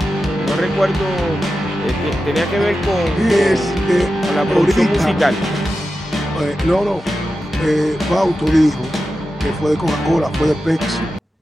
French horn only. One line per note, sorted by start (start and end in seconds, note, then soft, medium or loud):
0.01 0.23 G4 loud
0.25 0.46 A#4 loud
0.46 0.91 A#4 loud
1.88 2.25 D4 loud
2.24 2.60 C4 loud
2.59 3.06 F4 loud
3.29 3.54 A4 loud
3.52 5.17 G4 loud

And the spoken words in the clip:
No recuerdo. Eh, tenía que ver con, con, es, con la producción ahorita, musical. Eh, no, no. Eh, Fausto dijo que fue de Coca-Cola, fue de Pepsi.